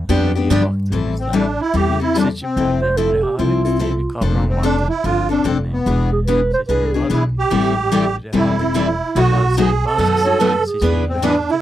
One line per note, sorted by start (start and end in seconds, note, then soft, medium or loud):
0.09 0.49 F2 medium
0.09 0.31 D3 medium
0.09 0.31 F3 medium
0.09 0.31 B3 medium
0.09 0.31 D4 medium
0.09 0.31 G4 medium
0.35 0.50 B3 soft
0.35 0.50 D4 medium
0.35 0.50 G4 medium
0.50 0.90 G2 medium
0.50 0.62 D3 medium
0.50 0.62 F3 medium
0.50 0.62 B3 loud
0.50 0.62 D4 medium
0.50 0.63 G4 loud
0.92 1.58 A1 medium
0.92 1.13 E3 medium
0.92 1.14 G3 medium
0.92 1.14 C4 medium
0.92 1.14 E4 medium
0.92 1.14 A4 medium
1.20 1.35 C4 medium
1.33 1.44 E3 medium
1.33 1.44 G3 medium
1.33 1.45 C4 medium
1.33 1.61 D4 medium
1.33 1.45 E4 medium
1.33 1.45 A4 medium
1.61 1.76 E4 medium
1.74 2.40 E2 medium
1.74 1.95 E3 medium
1.74 1.96 G3 medium
1.74 1.96 C4 medium
1.74 1.96 E4 medium
1.74 1.99 G4 medium
1.74 1.96 A4 medium
2.00 2.15 C4 soft
2.00 2.15 E4 soft
2.00 2.17 E4 medium
2.00 2.15 A4 soft
2.15 2.27 E3 medium
2.15 2.27 G3 medium
2.15 2.27 C4 medium
2.15 2.28 D4 medium
2.15 2.27 E4 medium
2.15 2.27 A4 medium
2.42 2.80 C4 medium
2.56 3.23 F1 medium
2.56 2.78 F3 medium
2.56 2.79 C4 medium
2.56 2.79 E4 medium
2.56 2.79 A4 medium
2.81 2.98 C5 medium
2.97 3.09 F3 medium
2.97 3.09 C4 medium
2.97 3.09 E4 medium
2.97 3.24 A4 loud
2.97 3.10 A4 medium
3.23 3.37 G4 medium
3.38 4.05 C2 medium
3.38 3.61 F3 medium
3.38 3.61 C4 medium
3.38 3.61 E4 medium
3.38 4.17 F4 medium
3.38 3.61 A4 medium
3.65 3.79 C4 soft
3.65 3.79 E4 soft
3.65 3.80 A4 medium
3.79 3.91 F3 medium
3.79 3.92 C4 medium
3.79 3.92 E4 medium
3.79 3.92 A4 medium
4.21 4.87 F1 medium
4.21 4.43 F3 medium
4.21 4.43 C4 medium
4.21 4.43 D4 medium
4.21 4.44 A4 medium
4.49 4.64 C4 medium
4.63 4.75 F3 medium
4.63 4.75 C4 medium
4.63 4.75 D4 medium
4.63 4.88 D4 medium
4.63 4.75 A4 medium
4.89 5.05 E4 medium
5.04 5.39 G1 medium
5.04 5.26 F3 medium
5.04 5.26 C4 medium
5.04 5.26 D4 medium
5.04 5.29 F4 medium
5.04 5.26 A4 medium
5.29 5.44 C4 soft
5.29 5.44 D4 soft
5.29 5.46 D4 medium
5.29 5.44 A4 medium
5.44 5.80 F1 medium
5.44 5.56 F3 medium
5.44 5.57 C4 medium
5.44 5.58 C4 medium
5.44 5.57 D4 medium
5.44 5.57 A4 medium
5.73 6.11 B3 medium
5.86 6.52 E1 medium
5.86 6.08 E3 medium
5.86 6.08 B3 medium
5.86 6.09 D4 medium
5.86 6.09 G#4 medium
6.12 6.19 G#4 medium
6.27 6.39 E3 medium
6.27 6.39 B3 medium
6.27 6.39 D4 medium
6.27 6.40 G#4 medium
6.27 6.52 B4 medium
6.54 6.61 C5 medium
6.68 7.04 C2 medium
6.68 6.91 E3 medium
6.68 6.91 B3 medium
6.68 6.91 D4 medium
6.68 6.91 G#4 medium
6.68 7.00 B4 medium
6.94 7.09 B3 soft
6.94 7.09 D4 soft
6.94 7.09 G#4 soft
7.10 7.45 B1 medium
7.10 7.21 E3 medium
7.10 7.22 B3 medium
7.10 7.22 D4 medium
7.10 7.24 E4 medium
7.10 7.22 G#4 medium
7.39 8.16 G4 medium
7.50 8.17 A1 medium
7.50 7.73 E3 medium
7.50 7.73 G3 medium
7.50 7.73 C4 medium
7.50 7.73 E4 medium
7.50 7.73 A4 medium
7.92 8.04 E3 medium
7.92 8.04 G3 medium
7.92 8.04 C4 medium
7.92 8.04 E4 medium
7.92 8.04 A4 medium
8.33 9.00 E1 medium
8.33 8.55 E3 medium
8.33 8.55 G3 medium
8.33 8.55 C4 medium
8.33 8.55 E4 medium
8.33 8.56 A4 medium
8.37 9.20 E4 medium
8.59 8.73 C4 soft
8.59 8.74 E4 soft
8.59 8.74 A4 medium
8.74 8.86 E3 medium
8.74 8.86 G3 medium
8.74 8.86 C4 medium
8.74 8.86 E4 medium
8.74 8.87 A4 medium
9.15 9.82 B1 medium
9.15 9.38 B2 medium
9.15 9.38 D#3 medium
9.15 9.38 F#3 medium
9.15 9.38 A3 medium
9.15 9.38 B3 medium
9.15 9.38 D#4 medium
9.15 9.38 F#4 medium
9.15 9.55 F#4 loud
9.15 9.38 A4 medium
9.57 9.69 B2 medium
9.57 9.69 D#3 medium
9.57 9.69 F#3 medium
9.57 9.69 A3 medium
9.57 9.69 B3 medium
9.57 9.69 D#4 medium
9.57 9.69 F#4 medium
9.57 9.85 G#4 medium
9.57 9.70 A4 medium
9.86 10.63 A4 medium
9.98 10.64 F#2 medium
9.98 10.20 B2 medium
9.98 10.21 D#3 medium
9.98 10.20 F#3 medium
9.98 10.20 A3 medium
9.98 10.21 B3 medium
9.98 10.21 D#4 medium
9.98 10.21 F#4 medium
9.98 10.21 A4 medium
10.23 10.39 A3 soft
10.23 10.39 D#4 medium
10.23 10.39 F#4 soft
10.23 10.38 C#5 loud
10.40 10.51 B2 medium
10.40 10.52 D#3 medium
10.40 10.51 F#3 medium
10.40 10.52 A3 medium
10.40 10.52 B3 medium
10.40 10.52 D#4 medium
10.40 10.52 F#4 medium
10.40 10.52 A4 medium
10.40 10.64 B4 medium
10.66 10.92 G#4 medium
10.81 11.47 E2 medium
10.81 11.03 E3 medium
10.81 11.03 B3 medium
10.81 11.03 D4 medium
10.81 11.03 G#4 medium
10.81 11.04 B4 medium
11.09 11.24 C4 medium
11.23 11.34 E3 medium
11.23 11.34 B3 medium
11.23 11.34 D4 medium
11.23 11.50 D4 medium
11.23 11.35 G#4 medium
11.23 11.34 B4 medium
11.50 11.61 E4 medium